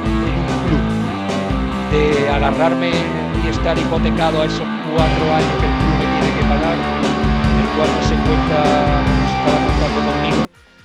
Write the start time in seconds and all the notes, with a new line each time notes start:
0.03 A2 A3 E4 A4, kick, open hi-hat
0.23 C2 C3 G3 C4, kick
0.48 snare, open hi-hat
0.65 A1 A2 E3 A3, kick
0.89 open hi-hat
1.06 G2 G3 D4 G4
1.29 snare, open hi-hat
1.49 C2 C3 G3 C4, kick
1.69 C2 C3 G3 C4, open hi-hat
1.91 kick
2.10 A2 A3 E4 A4, snare, open hi-hat
2.32 kick
2.51 C3 C4 G4 C5, open hi-hat
2.91 E2 E3 B3 E4, snare, open hi-hat
3.32 A2 A3 E4 A4, kick, open hi-hat
3.53 C2 C3 G3 C4, kick
3.76 snare, open hi-hat
3.93 A1 A2 E3 A3, kick
4.15 A1 A2 E3 A3, open hi-hat
4.27 snare
4.57 D3 A3 D4
4.76 E3 B3 E4
4.96 C2 C3 E3 G3 C4, kick, crash
5.01 G4
5.17 E2 C4 G4, crash
5.22 G3
5.37 C2 E3 G3 C4, snare, crash
5.41 G4
5.57 C2 C4 G4, kick, crash
5.61 G3
5.80 C2, kick, crash
5.99 C4 G4, crash
6.04 G3
6.19 C2 C3 E3 G3 C4, snare, crash
6.23 G4
6.38 A3 D4 F#4, kick, crash
6.42 D2 D3
6.57 D2 D3 A3 D4
6.62 F#4, crash
6.78 D4 F#4
6.82 D2 A3, crash
6.99 D2 D3 A3 D4, snare, crash
7.04 F#4
7.20 D2 D4 F#4, kick, crash
7.26 A3
7.44 D2, kick, crash
7.61 D2 D4 F#4, crash
7.67 A3
7.82 D2 D3 A3 D4, snare, crash
7.86 F#4
8.05 D2, kick, crash
8.24 C2 C3 E3 G3, kick, crash
8.28 C4 G4
8.44 E2 C4 G4, crash
8.48 G3
8.63 C2 E3 G3 C4, snare, crash
8.67 G4
8.84 C2 C4 G4, kick, crash
8.89 G3
9.07 C2, kick, crash
9.25 C4 G4, crash
9.30 G3
9.45 C2 C3 E3 G3 C4, snare, crash
9.50 G4
9.66 D2 A3 D4 F#4, kick, crash
9.71 D3
9.87 D2 D3 A3 D4, crash
9.92 F#4
10.08 D2 D4 F#4, crash
10.12 A3
10.28 D2 D3 A3 D4, snare, crash
10.33 F#4